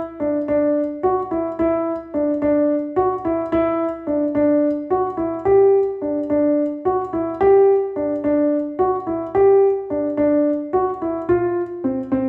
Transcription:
0.20 D4
0.48 D4
1.03 F#4
1.31 E4
1.59 E4
2.14 D4
2.42 D4
2.96 F#4
3.25 E4
3.52 E4
4.07 D4
4.35 D4
4.90 F#4
5.17 E4
5.45 G4
6.02 D4
6.30 D4
6.85 F#4
7.13 E4
7.41 G4
7.96 D4
8.24 D4
8.79 F#4
9.07 E4
9.35 G4
9.90 D4
10.17 D4
10.73 F#4
11.02 E4
11.29 F4
11.84 C4
12.12 C4

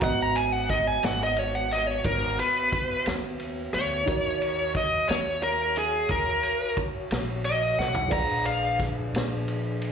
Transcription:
0.00 G#1 B3 F#4 D#5 F#5 A#5, kick, ride
0.05 B3 F#4
0.23 A#5
0.35 G#5, ride
0.52 F#5
0.69 D#5, kick, snare, ride
0.87 G#5
1.03 G#1 F#5, snare, ride
1.23 D#5
1.36 C#5, ride
1.55 F#5
1.71 D#5, snare, ride
1.87 C#5
2.04 G#1 A#4, kick, ride
2.39 B4, ride
2.72 kick, ride
3.06 D#2, snare, ride
3.39 ride
3.74 D2 C#5, ride
4.06 D#2 D#4 F#4 A#4 C#5, kick, ride
4.42 ride
4.75 D#5, kick, snare, ride
5.09 D#2 C#5, snare, ride
5.42 A#4, ride
5.76 G#4, ride
6.09 D#2 A#4, kick, ride
6.43 ride
6.77 kick, ride
7.11 A#1, snare, ride
7.44 D#5, ride
7.79 B1 F#5, snare
7.95 floor tom
8.08 D4 F4 G#4 B4 D5 A#5, kick, ride, crash
8.12 A#1 G#4
8.46 F5, ride
8.79 kick, snare, ride
9.13 A#1, snare, ride
9.48 ride
9.82 ride

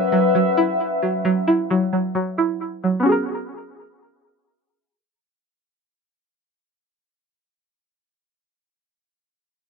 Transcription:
Already playing: F#3 C#4 E4 B4 E5 F#5
0.12 F#3
0.35 F#3
0.57 E4
1.03 F#3
1.25 F#3
1.48 E4
1.71 F#3
1.93 F#3
2.15 F#3
2.38 E4
2.84 F#3
3.00 B3 C#4
3.06 F#4 G#4
3.12 A#4

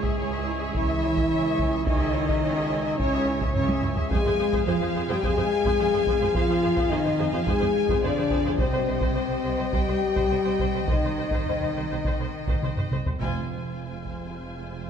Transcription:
Already playing: C#2 G#2 G#3 G#4
0.02 G#4 E5 C#6, taiko
0.17 C#2 E4 C#5 G#5
0.31 G#4 E5 C#6
0.45 E4 C#5 G#5
0.60 G#4 E5 C#6
0.74 C#2 E3 E4 C#5 E5 G#5, taiko
0.89 G#4 E5 C#6
1.03 E4 C#5 G#5
1.16 G#4 E5 C#6, taiko
1.30 C#2 E4 C#5 G#5
1.44 G#4 E5 C#6
1.57 E4 C#5 G#5, taiko
1.71 G#4 E5 C#6
1.85 C#2 D#3 D#4 E4 C#5 D#5 G#5, taiko
1.99 G#4 E5 C#6
2.13 E4 C#5 G#5
2.27 G#4 E5 C#6, taiko
2.41 C#2 E4 C#5 G#5
2.55 G#4 E5 C#6
2.70 E4 C#5 G#5
2.83 G#4 E5 C#6
2.98 C#2 C#3 C#4 E4 C#5 G#5, taiko
3.13 G#4 E5 C#6
3.26 E4 C#5 G#5
3.40 G#4 E5 C#6, taiko
3.54 C#2 C#3 C#4 E4 C#5 G#5, taiko low-mid
3.69 G#4 E5 C#6, taiko high
3.82 E4 C#5 G#5, taiko low-mid
3.97 G#4 E5 C#6, taiko low
4.10 F2 G#3 G#4 C5 F5 G#5, taiko
4.25 F2 G#4 C5
4.39 F2 G#4 C5
4.52 F2 G#4 C5, taiko
4.67 F2 F3 F4 G#4 C5 F5
4.81 F2 G#4 C5
4.95 F2 G#4 C5
5.09 F2 G3 G4 G#4 C5 G5
5.23 F2 G#3 G#4 C5 G#5, taiko
5.37 F2 G#4 C5
5.65 F2 G#4 C5, taiko
5.79 F2 G#4 C5
5.93 F2 G#4 C5
6.07 F2 G#4 C5, taiko
6.21 F2 G#4 C5
6.35 F2 F3 F4 G#4 C5 F5, taiko
6.49 F2 G#4 C5
6.63 F2 G#4 C5
6.76 F2 G#4 C5, taiko
6.90 F2 D#3 D#4 G#4 C5 D#5
7.04 F2 G#4 C5
7.18 F2 G#4 C5
7.32 F2 F3 F4 G#4 C5 F5
7.46 F2 G#3 G#4 C5 G#5, taiko
7.60 F2 G#4 C5
7.89 F2 G#4 C5, taiko
8.03 F2 D3 D4 G#4 C5 D5
8.16 F2 G#4 C5
8.30 F2 G#4 C5, taiko
8.45 F2 G#4 C5
8.58 C2 C3 C4 C5 D#5 G5, taiko
8.73 C2 C5
8.88 C2 C5
9.01 C2 C5, taiko
9.16 C2 C5
9.30 C2 C5
9.43 C2 C5
9.58 C2 C5
9.72 C2 G3 G4 C5 G5, taiko
9.88 C2 C5
10.16 C2 C5, taiko
10.30 C2 C5
10.45 C2 C5
10.59 C2 C5, taiko
10.74 C2 C5
10.88 C2 D#3 D#4 C5 D#5, taiko
11.03 C2 C5
11.18 C2 C5
11.31 C2 C5, taiko
11.46 C2 C5, taiko low
11.60 C2 C5, taiko low
11.76 C2 C5
11.90 C2 C5
12.04 C2 C5, taiko
12.19 C2 C5
12.48 C2 C5, taiko
12.62 C2 C5, taiko mid
12.77 C2 C5, taiko low-mid
12.91 C2 C5, taiko mid
13.05 C2 C5, taiko low
13.20 F1 F2 G#3 C4 F4 C5 G#5, taiko
14.05 taiko

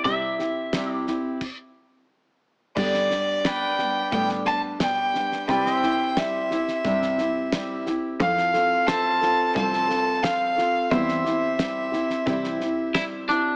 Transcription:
0.04 C3 G3 C4 E4 G4 E5, kick, snare
0.39 C4 E4 G4, snare
0.73 C3 G3 C4 E4 G4, kick, snare, hi-hat pedal
0.93 D5
1.07 C4 E4 G4, snare
1.41 kick, crash
2.76 G2 D3 G3 B3 D4 G4 D5, kick, snare, crash
2.94 snare
3.10 G3 B3 D4 G4, snare
3.44 G3 B3 D4 G4 B4 D5 G5, kick, snare, hi-hat pedal
3.79 G3 B3 D4 G4, snare
4.12 G2 A2 D3 G3 B3 D4 G4 G5, kick, snare
4.29 snare
4.45 G3 B3 D4 G4 A5, snare
4.79 B2 G3 B3 D4 G4 G5, kick, snare, hi-hat pedal
5.14 G3 B3 D4 G4, snare
5.32 snare
5.48 C3 G3 C4 E4 G4 B4 D5 G5, kick, snare
5.66 C5, snare
5.75 E5
5.82 C4 E4 G4, snare
6.16 G3 C4 E4 G4 E5, kick, snare, hi-hat pedal
6.51 C4 E4 G4, snare
6.68 snare
6.85 G2 C3 G3 C4 E4 G4, kick, snare
7.02 snare
7.18 C4 E4 G4, snare
7.52 G3 C4 E4 G4, kick, snare, hi-hat pedal
7.86 C4 E4 G4, snare
8.20 F2 F3 C4 F4 A4 F5, kick, snare
8.38 snare
8.54 C4 F4 A4, snare
8.87 F3 C4 F4 A4 C5 E5 A5, kick, snare, hi-hat pedal
9.09 F5
9.20 C4 F4 A4, snare
9.55 C2 F3 C4 F4 A4 A5, kick, snare
9.73 snare
9.88 C4 F4 A4, snare
10.22 F3 C4 F4 A4 F5, kick, snare, hi-hat pedal
10.56 C4 F4 A4, snare
10.90 E2 E3 G3 C4 E4 G4 C5 E5, kick, snare
11.08 snare
11.24 C4 E4 G4, snare
11.58 G3 C4 E4 G4, kick, snare, hi-hat pedal
11.92 C4 E4 G4, snare
12.10 snare
12.26 C3 E3 G3 C4 E4 G4, kick, snare
12.44 snare
12.59 C4 E4 G4, snare
12.94 G3 C4 E4 G4, kick, snare, hi-hat pedal
13.28 C4 D4 E4 G4, snare

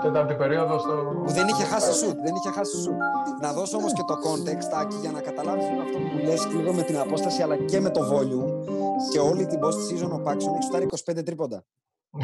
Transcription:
0.02 C4
0.15 D5
0.30 D5
0.43 D4
0.57 F5
0.70 C6
0.84 D4 D6
0.97 G#4
1.10 F3 F4
1.24 D4 F5
1.38 G#5 F6
1.51 C4 D6
1.65 C4
1.78 D5
1.91 D5
2.05 D4
2.18 F5
2.32 C6
2.46 D4 D6
2.59 G#4
2.73 F3 F4
2.86 D4 F5
3.00 G#5 F6
3.14 C4 D6
3.27 C4
3.41 D5
3.54 D5
3.67 D4
3.81 F5
3.95 C6
4.08 D4 D6
4.22 G#4
4.35 F3 F4
4.49 D4 F5
4.62 C4 G4 D#5
4.75 G#3 D6
4.89 G#4 C6
5.03 C4
5.16 C5
5.43 G3 D4 D5 C6
5.56 G5
5.70 C4
5.84 G4 C6
5.98 D#3
6.10 C4 D#4 D5
6.24 D#5
6.37 G#3 D6
6.51 G#4 C6
6.64 C4
6.78 C5
7.05 G3 D4 D5 C6
7.19 G5
7.32 C4
7.46 G4 C6
7.59 D#3
7.73 C4 D#4 D5
7.85 D#5
8.00 G#3 C5 D6
8.13 G#4 C6
8.27 C4
8.40 D#3 C5
8.67 G3 D4 D5 C6
8.81 G5
8.95 C4
9.08 G4 C6
9.22 D#3
9.35 C4 D#4 D5
9.49 D#5
9.61 G#3 C5 D6
9.75 G#4 C6
9.90 C4
10.03 D#3 C5
10.29 G3 D4 D5 C6
10.43 G5
10.57 C4
10.70 G4 C6
10.84 D#3

